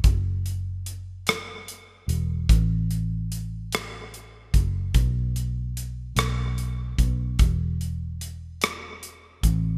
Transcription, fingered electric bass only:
0.04 2.05 F#1 medium
2.08 2.47 E1 medium
2.49 4.50 A1 medium
4.54 4.92 F#1 medium
4.94 6.13 B1 medium
6.16 6.94 B1 medium
6.98 7.37 B1 medium
7.39 9.39 E1 medium
9.43 9.77 A1 medium

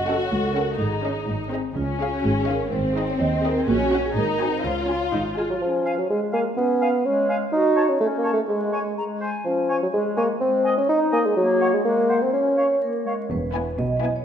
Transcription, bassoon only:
5.37 5.42 G#3 soft
5.50 5.55 F#3 soft
5.61 5.99 F3 soft
5.98 6.09 F#3 soft
6.10 6.20 G#3 medium
6.33 6.44 A#3 medium
6.57 7.07 B3 medium
7.05 7.29 C#4 medium
7.52 7.90 D#4 medium
7.89 8.00 C#4 soft
8.00 8.07 A3 medium
8.18 8.32 A#3 medium
8.33 8.40 A3 medium
8.48 8.96 G#3 medium
9.45 9.79 F3 medium
9.83 9.88 F#3 soft
9.93 10.04 G#3 medium
10.17 10.28 A#3 medium
10.40 10.76 C4 medium
10.78 10.88 C#4 medium
10.89 11.00 D#4 medium
11.13 11.27 A#3 medium
11.26 11.36 G#3 medium
11.37 11.75 F#3 medium
11.74 11.84 G#3 medium
11.85 12.23 A#3 medium
12.22 12.32 C4 medium
12.33 12.81 C#4 medium

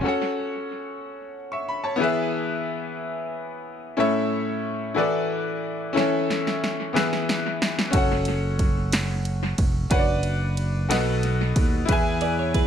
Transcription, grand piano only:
0.01 1.96 C#4 medium
0.01 1.97 F#4 medium
0.01 1.98 A4 medium
0.06 1.34 C#5 medium
0.06 1.35 F#5 medium
1.52 1.68 E5 medium
1.52 1.67 C#6 medium
1.69 1.84 B5 medium
1.84 2.16 C#5 medium
1.84 2.15 A5 medium
1.96 2.95 E3 medium
1.96 3.92 B3 medium
1.96 3.93 E4 medium
1.96 3.94 G#4 medium
2.02 3.95 B4 medium
2.02 3.96 E5 loud
3.97 4.93 A2 medium
3.97 4.97 C#4 medium
3.97 4.93 E4 medium
3.97 4.95 A4 medium
3.97 4.98 C#5 medium
3.97 4.98 E5 medium
4.94 5.92 E3 medium
4.94 5.93 E4 medium
4.94 5.95 F#4 medium
4.94 5.94 A4 medium
4.94 5.96 B4 medium
4.94 5.97 D5 medium
5.93 6.91 E3 medium
5.93 6.93 C#4 medium
5.93 6.93 E4 medium
5.93 6.95 A4 medium
5.93 6.95 C#5 medium
5.97 6.95 E5 medium
6.93 7.89 E3 medium
6.93 7.93 B3 medium
6.93 7.93 E4 medium
6.93 7.93 G#4 medium
6.93 7.94 B4 medium
6.93 7.95 E5 medium
7.90 9.86 C#4 medium
7.90 9.87 F#4 medium
7.90 9.88 A4 medium
7.95 9.88 C#5 medium
7.95 9.90 F#5 medium
9.90 10.90 D4 medium
9.90 10.87 F#4 medium
9.90 10.89 B4 medium
9.90 9.98 C#5 medium
9.90 10.90 F#5 loud
9.99 10.94 D5 medium
10.89 11.85 B2 medium
10.89 11.88 F#4 medium
10.89 11.89 A4 medium
10.89 11.87 B4 medium
10.89 11.89 D#5 medium
10.89 11.90 F#5 medium
11.85 12.67 E3 medium
11.85 12.67 E4 medium
11.85 12.67 G#4 medium
11.85 12.67 B4 medium
11.91 12.67 E5 medium
11.91 12.67 G#5 loud

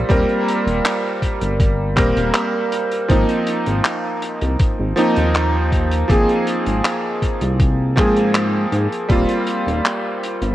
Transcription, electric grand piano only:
0.00 0.09 G3 loud
0.00 0.10 A#3 medium
0.00 0.11 C4 medium
0.00 3.12 F4 loud
0.09 1.92 G3 medium
0.09 1.93 A#3 medium
0.09 1.94 C4 medium
0.09 1.94 A#4 loud
1.96 3.05 G3 medium
1.96 3.05 A#3 medium
1.96 3.06 C4 medium
1.96 3.06 A#4 medium
3.08 4.92 F3 medium
3.08 4.93 A#3 medium
3.08 4.93 C4 medium
3.08 4.94 D#4 loud
4.96 6.05 F3 loud
4.96 6.05 A#3 medium
4.96 6.06 C4 medium
4.96 6.06 D#4 loud
6.08 7.92 F3 medium
6.08 7.93 A#3 medium
6.08 7.93 C4 medium
6.08 7.94 G#4 loud
7.96 9.05 F3 medium
7.96 9.05 A#3 medium
7.96 9.06 C4 medium
7.96 9.06 G#4 medium
9.09 10.54 G3 medium
9.09 10.54 A#3 medium
9.09 10.54 C4 medium
9.09 10.54 F4 loud

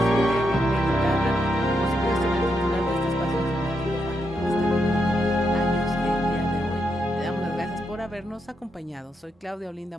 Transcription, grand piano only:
0.00 0.49 A#1 medium
0.00 0.38 A#3 soft
0.17 0.49 C#4 soft
0.17 0.49 G4 soft
0.54 4.31 C2 medium
0.89 1.47 G2 soft
1.25 1.85 A#3 soft
1.63 2.26 C4 soft
2.02 2.69 G4 soft
2.42 3.14 A#4 soft
2.86 3.64 C5 soft
3.33 4.15 A#4 soft
3.86 4.35 G4 soft
4.36 7.83 F2 soft
4.42 7.89 F3 soft
4.50 7.97 G#3 soft
4.57 8.04 C4 soft
4.63 8.11 G#4 soft
4.71 8.18 C5 soft

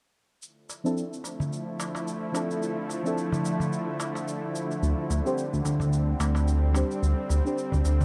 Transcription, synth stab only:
0.84 1.03 F3 medium
0.84 1.03 C4 medium
0.84 1.03 D4 medium
0.84 1.03 E4 medium
0.84 1.04 A4 medium
2.32 3.00 F3 medium
2.32 3.01 C4 medium
2.32 3.01 D4 medium
2.32 3.02 E4 medium
2.36 3.02 A4 medium
3.03 4.80 F3 medium
3.03 4.80 C4 medium
3.03 4.81 D4 medium
3.03 4.81 E4 medium
3.03 4.82 A4 medium
5.25 5.43 G3 medium
5.25 5.44 C4 medium
5.25 5.44 D4 medium
5.25 5.44 G4 medium
5.25 5.44 C5 medium
6.73 7.41 G3 medium
6.73 7.41 C4 medium
6.73 7.42 D4 medium
6.73 7.42 G4 medium
6.73 7.43 C5 medium
7.43 8.04 G3 medium
7.43 8.04 C4 medium
7.43 8.04 D4 medium
7.43 8.04 G4 medium
7.47 8.04 C5 loud

